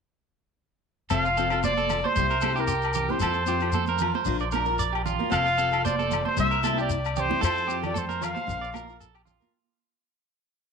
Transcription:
1.10 upright bass F1, steel-string acoustic guitar F3 C4 F4 A4, clean electric guitar A4, trumpet F5, low agogo, shekere
1.25 clean electric guitar F4, shekere
1.37 steel-string acoustic guitar F3 C4 F4 A4, clean electric guitar A4, shekere
1.50 steel-string acoustic guitar C4 F4 A4, clean electric guitar A4, low agogo, shekere
1.63 clean electric guitar C5, trumpet D5, high conga, shekere
1.77 clean electric guitar A4, high conga, shekere
1.89 steel-string acoustic guitar F4 A4, low conga, low agogo, shekere
2.04 clean electric guitar C5, trumpet C5, high conga
2.16 upright bass C2, steel-string acoustic guitar G3 C4 E4 G4, clean electric guitar C5, shekere
2.30 clean electric guitar A#4, shekere
2.41 steel-string acoustic guitar G3 C4 E4 G4, clean electric guitar A4, high conga, low agogo, shekere
2.55 steel-string acoustic guitar C4 E4 G4, clean electric guitar G4, shekere
2.60 trumpet A#4
2.67 clean electric guitar G4, shekere
2.82 low agogo, shekere
2.94 clean electric guitar G4, low conga, shekere
3.08 steel-string acoustic guitar C4 E4 G4, trumpet C5, high conga
3.20 upright bass F2, steel-string acoustic guitar C4 F4 A4, clean electric guitar A4, low agogo, shekere
3.33 shekere
3.46 steel-string acoustic guitar C4 F4 A4, clean electric guitar G4, shekere
3.60 steel-string acoustic guitar F4 A4, low agogo, shekere
3.72 clean electric guitar A4, high conga, shekere
3.86 clean electric guitar A#4, high conga, shekere
3.98 steel-string acoustic guitar C4 F4, low conga, low agogo, shekere
4.03 steel-string acoustic guitar A4
4.15 clean electric guitar C5, high conga
4.25 upright bass A#1, steel-string acoustic guitar D4 F4 A#4, shekere
4.39 clean electric guitar D5, shekere
4.51 steel-string acoustic guitar D4 F4, clean electric guitar A#4, high conga, low agogo, shekere
4.56 steel-string acoustic guitar A#4
4.65 steel-string acoustic guitar A#4, shekere
4.70 steel-string acoustic guitar F4
4.79 clean electric guitar D5, shekere
4.93 clean electric guitar G4, low agogo
5.06 clean electric guitar F4, low conga, shekere
5.19 steel-string acoustic guitar F4 A#4, high conga
5.30 upright bass F1, steel-string acoustic guitar C4 F4 A4, clean electric guitar A4, trumpet F5, low agogo, shekere
5.46 clean electric guitar F4, shekere
5.57 steel-string acoustic guitar C4 F4 A4, clean electric guitar A4, shekere
5.71 steel-string acoustic guitar F4 A4, clean electric guitar A4, low agogo, shekere
5.85 clean electric guitar C5, trumpet D5, high conga, shekere
5.99 clean electric guitar A4, high conga, shekere
6.10 steel-string acoustic guitar C4 F4 A4, low conga, low agogo, shekere
6.25 clean electric guitar C5, trumpet C5, high conga
6.37 upright bass C2, steel-string acoustic guitar G3 C4 E4, clean electric guitar C5, trumpet E5, shekere
6.51 clean electric guitar A#4, shekere
6.62 steel-string acoustic guitar G3 C4 E4, clean electric guitar A4, high conga, low agogo, shekere
6.77 steel-string acoustic guitar C4 E4, clean electric guitar G4, trumpet D5, shekere
6.90 shekere
7.05 low agogo, shekere
7.16 clean electric guitar G4, trumpet C5, low conga, shekere
7.29 steel-string acoustic guitar C4 E4, high conga
7.41 upright bass F2, steel-string acoustic guitar C4 F4 A4, clean electric guitar A4, trumpet C5, low agogo, shekere
7.57 shekere
7.68 steel-string acoustic guitar C4 F4 A4, clean electric guitar G4, shekere
7.82 steel-string acoustic guitar F4 A4, trumpet D5, low conga, low agogo, shekere
7.94 clean electric guitar A4, trumpet C5, high conga, shekere
8.09 clean electric guitar A#4, high conga, shekere
8.21 steel-string acoustic guitar F4 A4, trumpet F5, low conga, low agogo, shekere
8.35 clean electric guitar C5, high conga, shekere
8.47 upright bass A#1, steel-string acoustic guitar D4 A#4, muted steel-string acoustic guitar stroke, shekere
8.61 clean electric guitar D5, shekere
8.73 steel-string acoustic guitar D4 F4 A#4, clean electric guitar A#4, high conga, low agogo, shekere
8.88 steel-string acoustic guitar F4 A#4, shekere
9.00 clean electric guitar A4, shekere
9.15 clean electric guitar G4, low agogo
9.25 clean electric guitar F4, low conga, shekere
9.40 steel-string acoustic guitar F4 A#4, high conga, shekere

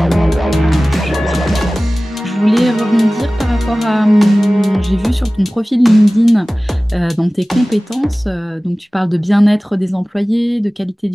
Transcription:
Already playing: wobble bass C#2
0.12 cello G#3, kick, closed hi-hat
0.32 cross-stick, closed hi-hat
0.43 cello G#3
0.53 detuned saw bass C#2, closed hi-hat
0.64 cross-stick
0.73 cello E3, snare, open hi-hat
0.84 closed hi-hat
0.94 wobble bass C#2, snare, clap, closed hi-hat
1.05 cello D#3
1.14 brass ensemble G#3 E4 C#5, closed hi-hat
1.25 brass ensemble G#3 E4 C#5
1.35 snare, closed hi-hat
1.46 kick, snare
1.55 brass ensemble G#3 E4 C#5, open hi-hat
1.62 snare
1.76 supersaw synth D#3 D#4 F#4 A#4 A#5, cello A#3, kick, closed hi-hat, crash
1.96 closed hi-hat
2.08 cello A#3
2.17 closed hi-hat
2.38 cello G#3
2.58 snare, closed hi-hat
2.69 cello G#3
2.79 brass ensemble A#3 F#4 D#5, closed hi-hat
2.99 closed hi-hat
3.20 kick, closed hi-hat
3.40 cello A#3, kick, closed hi-hat
3.61 closed hi-hat
3.72 cello A#3
3.81 closed hi-hat
4.02 cello G#3
4.23 snare, closed hi-hat
4.34 cello G#3
4.43 closed hi-hat
4.64 closed hi-hat
4.75 kick
4.84 closed hi-hat
5.05 kick, closed hi-hat
5.25 closed hi-hat
5.46 closed hi-hat
5.87 snare, closed hi-hat
6.07 closed hi-hat
6.28 closed hi-hat
6.49 kick, closed hi-hat
6.69 kick, closed hi-hat
6.90 closed hi-hat
7.10 closed hi-hat
7.42 closed hi-hat
7.51 snare, closed hi-hat
7.72 closed hi-hat
7.92 closed hi-hat
8.04 kick
8.13 closed hi-hat

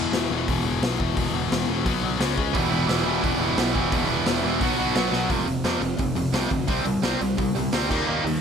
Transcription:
Already playing: picked electric bass E1, distorted electric guitar E2 B2 E3
0.12 picked electric bass E1, distorted electric guitar E2 B2, snare, open hi-hat
0.17 distorted electric guitar E3
0.30 picked electric bass E1, distorted electric guitar E2 B2 E3
0.48 picked electric bass E1, distorted electric guitar E2 B2 E3, kick, open hi-hat
0.63 picked electric bass E1, distorted electric guitar E2 B2 E3
0.82 picked electric bass B1, distorted electric guitar E2 B2 E3, snare, open hi-hat
0.99 picked electric bass E1, distorted electric guitar E2 B2 E3, kick
1.17 picked electric bass E1, distorted electric guitar E2 B2 E3, kick, open hi-hat
1.33 picked electric bass E1, distorted electric guitar E2 B2 E3
1.50 picked electric bass E1, distorted electric guitar E2 B2 E3, snare, open hi-hat
1.68 picked electric bass E1, distorted electric guitar E2 B2 E3
1.85 picked electric bass B1, distorted electric guitar B2 F#3 B3, kick, open hi-hat
2.03 distorted electric guitar B2 F#3 B3
2.19 picked electric bass C#2, distorted electric guitar C#3 G#3 C#4, snare, open hi-hat
2.38 picked electric bass C#2, distorted electric guitar C#3 G#3 C#4, kick
2.54 picked electric bass E1, distorted electric guitar E2 B2 E3 G3 B3 E4, kick, open hi-hat
2.70 picked electric bass E1, distorted electric guitar E2 B2 E3 G3 B3 E4
2.88 picked electric bass E1, distorted electric guitar E2 B2 E3 G3 B3 E4, snare, open hi-hat
3.05 picked electric bass E1, distorted electric guitar E2 B2 E3 G3 B3 E4
3.23 picked electric bass E1, distorted electric guitar E2 B2 E3 G3 B3 E4, kick, open hi-hat
3.39 picked electric bass E1, distorted electric guitar E2 B2 E3 G3 B3 E4
3.57 picked electric bass B1, distorted electric guitar E2 B2 E3 G3 B3 E4, snare, open hi-hat
3.74 picked electric bass E1, distorted electric guitar E2 B2 E3 G3 B3 E4, kick
3.91 picked electric bass E1, distorted electric guitar E2 B2 E3 G3 B3 E4, kick, open hi-hat
4.09 picked electric bass E1, distorted electric guitar E2 B2 E3 G3 B3 E4
4.26 picked electric bass E1, distorted electric guitar E2 B2 E3 G3 B3 E4, snare, open hi-hat
4.44 picked electric bass E1, distorted electric guitar E2 B2 E3 G3 B3 E4
4.61 picked electric bass B1, distorted electric guitar B2 F#3 B3 F#4, kick, open hi-hat
4.78 distorted electric guitar B2 F#3 B3 F#4
4.95 picked electric bass B1, distorted electric guitar B2 F#3 B3 F#4, snare, open hi-hat
5.12 picked electric bass B1, distorted electric guitar B2 F#3 B3 F#4, snare
5.29 picked electric bass F1, distorted electric guitar F2 C3 F3, kick, open hi-hat
5.46 picked electric bass F1, distorted electric guitar F2 C3, open hi-hat
5.64 picked electric bass F2, distorted electric guitar F2 C3 F3, snare, open hi-hat
5.81 picked electric bass F1, distorted electric guitar F2 C3, open hi-hat
5.98 picked electric bass F1, distorted electric guitar F2 C3, kick, open hi-hat
6.15 picked electric bass F1, distorted electric guitar F2 C3, open hi-hat
6.33 picked electric bass C2, distorted electric guitar F2 C3 F3, snare, open hi-hat
6.51 picked electric bass D2, distorted electric guitar F2 C3, kick, open hi-hat
6.67 picked electric bass C2, distorted electric guitar C3 G3 C4, kick, open hi-hat
6.85 picked electric bass C2, distorted electric guitar C3 G3, open hi-hat
7.03 picked electric bass C2, distorted electric guitar C3 G3 C4, snare, open hi-hat
7.21 picked electric bass C2, distorted electric guitar C3 G3, open hi-hat
7.38 picked electric bass C2, distorted electric guitar C3 G3, kick, open hi-hat
7.55 picked electric bass C2, distorted electric guitar C3 G3, open hi-hat
7.73 picked electric bass D2, distorted electric guitar C3 G3 C4, snare, open hi-hat
7.90 picked electric bass D#2, distorted electric guitar D#3 G3 A#3 D#4, kick, crash
8.07 picked electric bass D#2, distorted electric guitar D#3 G3 A#3 D#4
8.25 picked electric bass D#2, distorted electric guitar D#3 G3 A#3, open hi-hat

